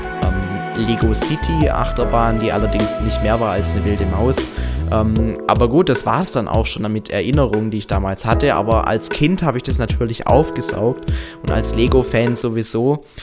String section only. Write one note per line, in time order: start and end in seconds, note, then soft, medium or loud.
0.00 1.97 E3 medium
0.00 1.97 A3 medium
0.00 1.97 C4 medium
0.00 1.97 F#4 medium
2.00 5.13 B2 medium
2.00 5.13 G#3 medium
2.00 5.13 B3 medium
2.00 5.13 E4 medium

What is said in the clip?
ähm, Lego City Achterbahn, die allerdings nicht mehr war als eine wilde Maus. Ähm, aber gut, das war es dann auch schon mit Erinnerungen, die ich damals hatte. Aber als Kind habe ich das natürlich aufgesaugt und als Lego-Fan sowieso.